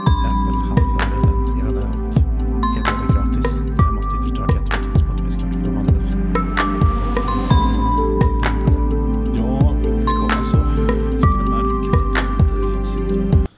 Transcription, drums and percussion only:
0.07 kick, closed hi-hat
0.30 closed hi-hat
0.53 closed hi-hat
0.77 kick, cross-stick, closed hi-hat
1.00 clap, closed hi-hat
1.23 kick, closed hi-hat
1.47 closed hi-hat
1.70 closed hi-hat
1.81 closed hi-hat
1.93 closed hi-hat
2.16 kick, closed hi-hat
2.40 closed hi-hat
2.63 closed hi-hat
2.86 clap, closed hi-hat
3.09 kick, closed hi-hat
3.33 closed hi-hat
3.45 cross-stick
3.56 closed hi-hat
3.67 closed hi-hat
3.79 kick, closed hi-hat
4.02 closed hi-hat
4.26 closed hi-hat
4.49 kick, cross-stick, closed hi-hat
4.72 clap, closed hi-hat
4.95 kick, closed hi-hat
5.19 closed hi-hat
5.42 closed hi-hat
5.54 closed hi-hat
5.65 closed hi-hat
5.88 kick, closed hi-hat
6.12 closed hi-hat
6.35 cross-stick, closed hi-hat
6.58 clap, closed hi-hat
6.81 kick, closed hi-hat
7.05 closed hi-hat
7.17 cross-stick
7.28 closed hi-hat
7.51 kick, closed hi-hat
7.74 closed hi-hat
7.98 closed hi-hat
8.21 kick, cross-stick, closed hi-hat
8.44 clap, closed hi-hat
8.67 kick, closed hi-hat
8.91 closed hi-hat
9.14 closed hi-hat
9.26 closed hi-hat
9.37 closed hi-hat
9.60 kick, closed hi-hat
9.84 closed hi-hat
10.07 closed hi-hat
10.30 clap, closed hi-hat
10.54 kick, closed hi-hat
10.77 closed hi-hat
10.89 cross-stick
11.00 closed hi-hat
11.12 closed hi-hat
11.23 kick, closed hi-hat
11.46 closed hi-hat
11.70 closed hi-hat
11.93 kick, cross-stick, closed hi-hat
12.16 clap, closed hi-hat
12.39 kick, closed hi-hat
12.63 closed hi-hat
12.86 closed hi-hat
12.98 closed hi-hat
13.09 closed hi-hat
13.32 kick, closed hi-hat

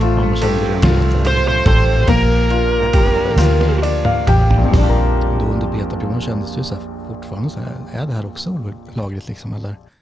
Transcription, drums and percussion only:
0.01 ride
0.42 ride
0.82 snare, ride
1.25 ride
1.66 kick, ride
2.08 kick, ride
2.50 ride
2.93 kick, ride
3.38 snare, ride
3.61 snare
3.83 ride
4.05 mid tom
4.27 mid tom, ride
4.51 floor tom
4.74 kick, floor tom, open hi-hat

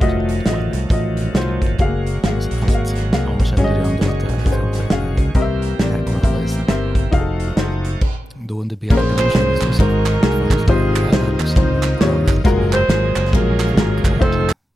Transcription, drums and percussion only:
0.01 kick, closed hi-hat
0.29 closed hi-hat
0.46 snare, closed hi-hat
0.73 closed hi-hat
0.90 kick, closed hi-hat
1.17 closed hi-hat
1.35 snare, closed hi-hat
1.62 kick, closed hi-hat
1.79 kick, closed hi-hat
2.06 closed hi-hat
2.24 snare, closed hi-hat
2.51 closed hi-hat
2.60 snare
2.68 kick, closed hi-hat
2.95 snare, closed hi-hat
3.13 snare, closed hi-hat
3.40 kick, closed hi-hat
3.57 kick, closed hi-hat
3.84 closed hi-hat
4.01 snare, closed hi-hat
4.29 closed hi-hat
4.38 snare
4.46 kick, closed hi-hat
4.73 snare, closed hi-hat
4.90 snare, closed hi-hat
5.17 kick, closed hi-hat
5.35 kick, closed hi-hat
5.62 closed hi-hat
5.79 snare, closed hi-hat
6.07 closed hi-hat
6.24 kick, closed hi-hat
6.51 closed hi-hat
6.68 snare, closed hi-hat
6.95 kick, closed hi-hat
7.13 kick, closed hi-hat
7.40 closed hi-hat
7.57 snare, closed hi-hat
7.85 closed hi-hat
8.01 kick, crash
8.90 kick, crash
9.17 clap, ride
9.35 snare, ride
9.61 clap, ride
9.71 snare
9.79 kick, ride
10.06 snare, clap, ride
10.23 snare, ride
10.50 kick, clap, ride
10.68 kick, ride
10.95 clap, ride
11.13 snare, ride
11.40 clap, ride
11.48 snare
11.56 kick, ride
11.83 snare, clap, ride
12.01 snare, ride
12.28 kick, clap, ride
12.45 kick, ride
12.72 clap, ride
12.90 snare, ride
13.16 clap, ride
13.25 snare
13.33 kick, ride
13.60 snare, clap, ride
13.77 snare, ride
14.04 kick, clap, ride
14.22 kick, ride
14.49 clap, ride

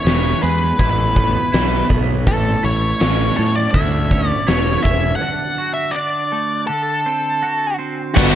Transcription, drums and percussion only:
0.06 snare, closed hi-hat
0.43 closed hi-hat
0.79 kick, closed hi-hat
1.16 kick, closed hi-hat
1.54 snare, closed hi-hat
1.90 kick, closed hi-hat
2.27 kick, closed hi-hat
2.64 closed hi-hat
3.00 snare, closed hi-hat
3.37 closed hi-hat
3.74 kick, closed hi-hat
4.11 kick, closed hi-hat
4.48 snare, closed hi-hat
4.85 kick, closed hi-hat
8.17 kick, crash

